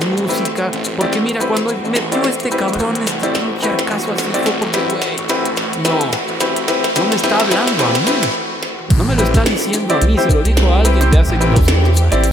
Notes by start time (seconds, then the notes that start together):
Already playing: E3 A3 C4
0.01 A1 F#4, snare, riser, maracas
0.17 closed hi-hat, maracas
0.29 C4 E4 G4 B4, maracas
0.45 snare, closed hi-hat, maracas
0.57 maracas
0.73 A1, closed hi-hat
0.84 maracas
1.01 C4 E4 G4 D5, closed hi-hat, maracas
1.13 snare, maracas
1.29 closed hi-hat
1.40 C4 E4 G4 B4, maracas
1.57 snare, closed hi-hat, maracas
1.68 maracas
1.84 A1, maracas
1.95 snare, maracas
2.12 C4 E4 G4 D5, closed hi-hat, maracas
2.23 snare, maracas
2.39 closed hi-hat, maracas
2.51 C4 E4 G4 B4, maracas
2.68 maracas
2.73 closed hi-hat
2.79 G1, maracas
2.95 C2, closed hi-hat
3.07 snare, maracas
3.23 A1 C4 E4 G4 D5, closed hi-hat, maracas
3.35 snare, maracas
3.63 C4 E4 G4 B4, maracas
3.79 snare, closed hi-hat, maracas
3.91 G1, maracas
4.07 maracas
4.18 snare, maracas
4.34 C4 E4 G4 D5, closed hi-hat, maracas
4.46 A1, snare, maracas
4.62 closed hi-hat, maracas
4.73 C4 E4 G4 B4, snare, maracas
4.90 closed hi-hat, maracas
5.02 snare, maracas
5.18 A1, closed hi-hat
5.29 C4 E4 G4 B4, snare, maracas
5.45 closed hi-hat, maracas
5.56 snare, maracas
5.73 closed hi-hat
5.85 C4 E4 G4 B4, snare, maracas
6.01 closed hi-hat, maracas
6.12 snare, maracas
6.28 A1, maracas
6.40 C4 E4 G4 B4, snare, maracas
6.56 closed hi-hat, maracas
6.68 C4 E4 G4 B4, snare, noise sweep, maracas
6.84 snare, closed hi-hat, maracas
6.96 C4 E4 G4 B4, snare, maracas
7.12 snare, closed hi-hat, maracas
7.24 G1 C4 E4 G4 B4, snare, maracas
7.40 C2, snare, closed hi-hat, maracas
7.51 C4 E4 G4 B4, snare, maracas
7.67 E2, snare, closed hi-hat, maracas
7.79 C4 E4 G4 B4, snare, maracas
7.95 snare, closed hi-hat, maracas
8.07 C4 E4 G4 B4, snare, maracas
8.23 snare, closed hi-hat, maracas
8.63 snare
8.79 mid tom
8.90 A1 E3 A3 C4 G4, kick, closed hi-hat, crash, maracas
9.18 C4 E4 G4 B4, maracas
9.34 kick, snare, closed hi-hat, maracas
9.46 snare, closed hi-hat, maracas
9.73 snare, maracas
9.89 C4 E4 G4 D5, closed hi-hat, maracas
10.02 C2, closed hi-hat, maracas
10.17 C4 E4 G4 C5
10.29 kick, maracas
10.45 C2, closed hi-hat, maracas
10.57 snare, maracas
10.85 C4 E4 G4 B4, closed hi-hat, maracas
11.01 C4 E4 G4 C5, closed hi-hat, maracas
11.13 kick, closed hi-hat, maracas
11.29 A1
11.40 C4 E4 G4 B4, maracas
11.56 E2, kick, snare, closed hi-hat, maracas
11.68 snare, closed hi-hat, maracas
11.84 snare
11.96 maracas
12.12 A1 C4 E4 G4 D5, closed hi-hat, maracas
12.24 closed hi-hat, maracas